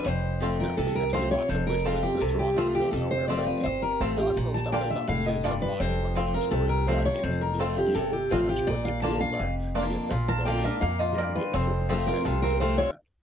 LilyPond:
<<
  \new Staff \with { instrumentName = "Steel-string acoustic guitar" } { \time 4/4 \key bes \major \tempo 4 = 167 c''4. bes'8 a'8 bes'8 c''8 des''8 | c''8 bes'8 a'8 g'8 a'8 g'8 f'8 g'8 | a'8 c''8 d''8 ces''8 c''8 bes'8 a'8 g'8 | r8 a''8 g''8 e''8 f''8 ees''8 d''8 ces''8 |
c''4. bes'8 a'8 bes'8 c''8 des''8 | c''8 bes'8 a'8 g'8 a'8 g'8 f'8 g'8 | d''8 f''8 a''8 f''4 r4. | r8 a''8 g''8 e''8 f''8 ees''8 d''8 ces''8 |
c''4. bes'8 a'8 bes'8 c''8 des''8 | }
  \new Staff \with { instrumentName = "Five-string banjo" } { \time 4/4 \key bes \major r4 <c' f'>8 r4. <c' f'>8 r8 | r4 <c' f'>8 r4. <c' f'>8 r8 | r4 <c' f'>8 r4. <c' f'>8 r8 | r4 <bes d' f'>8 r4. <bes d' f'>8 r8 |
r4 <c' f'>8 r4. <c' f'>8 r8 | r4 <c' f'>8 r4. <c' f'>8 r8 | r4 <bes d' f'>8 r4. <bes d' f'>8 r8 | f'8 bes'8 bes8 bes'8 bes8 f'8 bes'8 f'8 |
c'4 c'8 f'8 f'8 c'8 f'8 c'8 | }
  \new Staff \with { instrumentName = "Steel-string acoustic guitar" } { \time 4/4 \key bes \major << { r4 <f a c' f'>4 r4 <f a c' f'>8 <c' f'>8 | r4 <f a c' f'>8 <c' f'>8 r4 <f a c' f'>4 | r4 <f a c' f'>8 <c' f'>8 r4 <f a c' f'>8 <c' f'>8 | r4 <d bes d' f'>8 <d' f'>8 r2 |
r4 <f a c' f'>8 <c' f'>8 r4 <f a c' f'>8 <c' f'>8 | r4 <f a c' f'>8 <c' f'>8 r4 <f a c' f'>8 <c' f'>8 | r4 <d bes d' f'>8 <d' f'>8 r4 <d bes d' f'>4 | r4 <d bes d' f'>8 <d' f'>8 r2 |
r4 <f a c' f'>8 <c' f'>8 r4 <f a c' f'>8 <c' f'>8 | } \\ { f,2 c2 | f,2 c2 | f,2 c2 | bes,2 a,4 g,4 |
f,2 c2 | f,2 c2 | bes,2 f,2 | bes,2 bes,4 g,4 |
f,2 c2 | } >> }
  \new Staff \with { instrumentName = "Upright bass" } { \clef bass \time 4/4 \key bes \major f,,2 c,2 | f,,2 c,2 | f,,2 g,,4 a,,4 | bes,,2 f,,2 |
f,,2 c,2 | f,,2 g,,4 a,,4 | bes,,2 f,,2 | bes,,2 f,2 |
f,,2 c,2 | }
>>